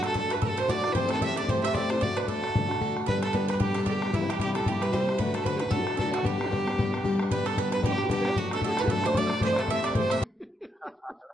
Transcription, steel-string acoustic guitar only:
0.03 A3 D4 F#4
0.14 F#3 A3 D4 F#4
0.29 A3 D4 F#4
0.41 F#3 A3 D4 F#4
0.57 A3 D4 F#4
0.68 F#3 A3 D4 F#4
0.83 A3 D4 F#4
0.95 E3 A3 C4 G4
1.10 A3 C4 G4
1.21 E3 A3 C4 G4
1.36 A3 C4 G4
1.49 E3 A3 C4 G4
1.64 A3 C4 G4
1.75 E3 A3 C4 G4
1.90 A3 C4 G4
2.02 D3 A3 D4 F#4
2.16 A3 D4 F#4
2.28 D3 A3 D4 F#4
2.42 A3 D4 F#4
2.55 D3 A3 D4 F#4
2.68 A3 D4 F#4
2.81 D3 A3 D4 F#4
2.96 A3 D4 F#4
3.07 G2 D3 G3 B3 D4 G4
3.22 G3 B3 D4 G4
3.34 G2 D3 G3 B3 D4 G4
3.48 G3 B3 D4 G4
3.60 G3 B3 D4 G4
3.76 G3 B3 D4 G4
3.87 G2 D3 G3 B3 D4 G4
4.02 G3 B3 D4 G4
4.12 C3 E3 G3 E4 G4
4.28 G3 E4 G4
4.39 C3 E3 G3 E4 G4
4.54 G3 E4 G4
4.66 E3 G3 E4 G4
4.81 G3 E4 G4
4.92 C3 E3 G3 E4 G4
5.07 G3 E4 G4
5.19 D3 F#3 A3 D4 F#4
5.34 A3 D4 F#4
5.45 D3 F#3 A3 D4 F#4
5.60 A3 D4 F#4
5.70 F#3 A3 D4 F#4
5.86 A3 D4 F#4
5.98 D3 F#3 A3 D4 F#4
6.12 A3 D4 F#4
6.23 G2 D3 G3 B3 D4 G4
6.38 G3 B3 D4 G4
6.50 G2 D3 G3 B3 D4 G4
6.67 G3 B3 D4 G4
6.77 G3 B3 D4 G4
6.93 G3 B3 D4 G4
7.05 G2 D3 G3 B3 D4 G4
7.20 G3 B3 D4 G4
7.31 G2 D3 G3 B3 D4 G4
7.45 G3 B3 D4 G4
7.57 G2 D3 G3 B3 D4 G4
7.71 G3 B3 D4 G4
7.83 G3 B3 D4 G4
7.98 G3 B3 D4 G4
8.10 G2 D3 G3 B3 D4 G4
8.24 G3 B3 D4 G4
8.36 F#3 A3 D4 F#4
8.51 A3 D4 F#4
8.64 F#3 A3 D4 F#4
8.79 A3 D4 F#4
8.90 F#3 A3 D4 F#4
9.05 A3 D4 F#4
9.17 F#3 A3 D4 F#4
9.32 A3 D4 F#4
9.43 E3 A3 C4 G4
9.58 A3 C4 G4
9.68 E3 A3 C4 G4
9.83 A3 C4 G4
9.95 E3 A3 C4 G4
10.11 A3 C4 G4

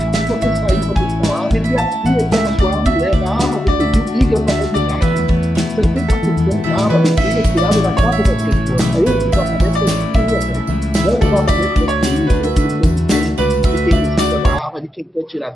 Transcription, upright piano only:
Already playing: E5
0.14 E5
0.42 E5
0.96 G#5
1.78 A5
2.06 F#5
2.33 E5
2.60 D5
2.87 E5
3.68 D5
4.48 E5
4.74 D5
5.01 B4
6.08 A4
6.89 B4
7.17 E5
7.57 D5
7.97 C#5
9.06 B4
9.32 E5
9.75 D5
10.15 E5
11.21 A4
11.48 D5
11.88 C#5
12.27 B4
13.38 B4
13.93 E5
14.19 D5
14.45 C#5

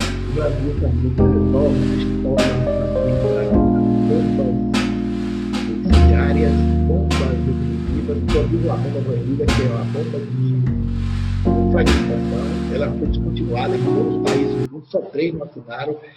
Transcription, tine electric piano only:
Already playing: A#3 C#4 D#4 F#4 G#4
1.18 G#3 C4 D#4 G4
2.37 D#5
2.67 D5
2.96 C5
3.24 G#4
3.51 G#3 B3 D4
3.55 F4
5.85 F#3
5.90 A#3 C#4
5.97 F4
11.45 F#3 A#3 C#4 F4
13.67 F#4
13.84 C#4 D#4 F#4
14.25 G#4

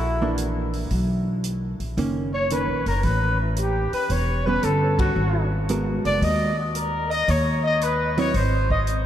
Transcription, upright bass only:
Already playing: A#1
0.91 B1
1.80 A#1
1.97 F#1
2.67 A#1
2.86 F#1
3.03 A1
3.92 muted upright bass stroke
4.09 E1
4.63 G1
5.16 G#1
6.05 F#1
6.21 D#2
7.28 D#2
8.34 G#1

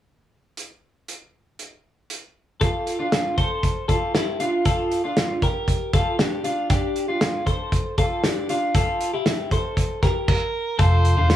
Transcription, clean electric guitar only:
2.61 F4 A4
2.99 D4 F4
3.38 A4 C5
3.88 F4 A4
4.15 E4 G4
4.40 D4 F4
4.66 F4 A4
5.04 D4 F4
5.43 G4 A#4
5.94 F4 A4
6.19 D4 G4
6.44 D4 F4
6.70 D4 G4
7.08 D4 F4
7.46 A4 C5
7.98 F4 A4
8.24 D4 G4
8.50 D4 F4
8.75 F4 A4
9.13 E4 G4
9.52 A4 C5
10.03 G4 A#4
10.79 F4 A4
11.17 D4 F4

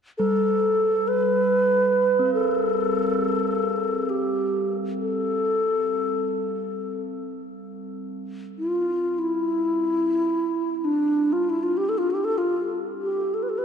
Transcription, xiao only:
0.18 A4
1.08 B4
2.34 A4
4.09 G4
5.01 A4
8.59 F4
9.19 E4
10.85 D4
11.33 F4
11.50 E4
11.63 F4
11.77 G4
11.89 A4
11.98 F4
12.10 G4
12.25 A4
12.38 F4
13.01 G4
13.34 A4
13.43 B4
13.49 A4
13.58 B4

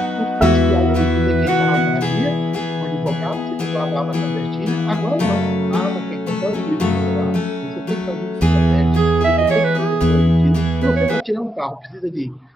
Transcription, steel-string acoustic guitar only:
Already playing: F#3 B3 D#4 F#4
0.41 E3 B3 E4 F#4
0.94 E3 B3 E4 F#4
1.47 E3 B3 E4 F#4
1.74 B3 E4 F#4
2.01 E3 B3 E4 G#4
2.53 E3 B3 E4 G#4
3.06 E3 B3 E4 G#4
3.32 B3 E4 G#4
3.59 E3 B3 E4 G#4
4.13 E3 B3 E4 G#4
4.66 E3 B3 E4 G#4
4.92 B3 E4 G#4
5.19 F#2 C#3 F#3 A3 C#4 A4
5.73 F#3 A3 C#4 A4
6.26 F#3 A3 C#4 A4
6.53 F#3 A3 C#4 A4
6.80 F#2 C#3 F#3 A3 C#4 A4
7.34 F#3 A3 C#4 A4
7.87 F#3 A3 C#4 A4
8.41 E3 B3 E4 G#4
8.94 E3 B3 E4 G#4
9.21 B3 E4 G#4
9.47 E3 B3 E4 G#4
9.75 B3 E4 G#4
10.01 E3 B3 E4 G#4
10.54 E3 B3 E4 G#4
10.81 B3 E4 G#4
11.08 E3 B3 E4 G#4

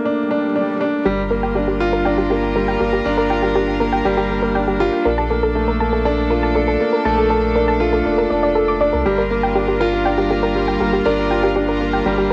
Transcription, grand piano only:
Already playing: A3 A#3 D4
0.05 D4
0.31 D4
0.56 D4
0.81 D4
1.06 G3
1.31 A#3
1.56 D4
1.80 F4
2.06 D4
2.31 A#3
2.56 G3
2.81 A#3
3.06 D4
3.31 F4
3.55 D4
3.81 A#3
4.05 G3
4.30 A#3
4.55 D4
4.80 F4
5.05 D4
5.30 A#3
5.55 A3
5.80 A#3
6.05 D4
6.30 F4
6.55 D4
6.81 A#3
7.05 A3
7.30 A#3
7.56 D4
7.80 F4
8.05 D4
8.31 D4
8.56 A4
8.81 D4
9.06 G3
9.31 A#3
9.55 D4
9.81 F4
10.06 D4
10.30 A#3
10.55 G3
10.80 A#3
11.05 D4
11.31 F4
11.56 D4
11.81 A#3
12.06 G3

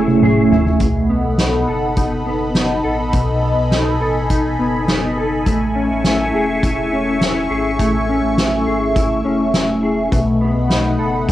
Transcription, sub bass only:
Already playing: E1
0.80 B1
1.24 B1
1.68 F#1
2.26 F#1
2.84 A1
3.13 B1
3.57 B1
4.01 A1
4.59 F#1
5.46 A1
5.90 A1
6.33 E1
6.91 E1
7.50 G#1
7.80 A1
8.23 A1
8.66 G#1
9.25 E1
10.12 B1
10.56 B1
10.99 F#1

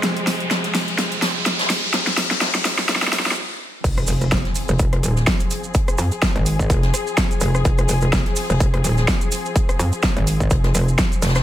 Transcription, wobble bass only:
3.84 F1
4.08 F1
4.69 F1
5.03 D#1
5.98 F2
6.36 G#1
6.70 F1
7.41 F1
7.65 F1
7.89 F1
8.50 F1
8.84 D#1
9.79 F2
10.17 G#1
10.51 F1
10.75 F1
11.22 F1

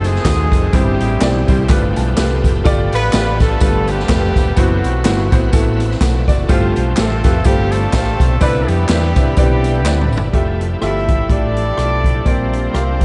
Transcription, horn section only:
0.05 G#3 C4 D#4 G#4
0.74 G3 C4 E4 G4
2.94 B3 D4 F4 B4
3.42 A3 D4 F4 A4
3.89 G3 B3 D4 G4
4.59 F#3 A3 C4 F#4
6.50 F3 A3 C4 F4
6.98 A3 C4 F4 A4
7.45 G3 C4 D4 G4
7.72 A3 C4 F4 A4
8.41 B3 D4 E4 B4
8.69 G3 B3 E4 G4
9.37 G3 B3 E4 G4
10.83 E4 G4 A4 E5
11.31 D4 G4 A4 D5
12.27 C4 F4 G4 C5

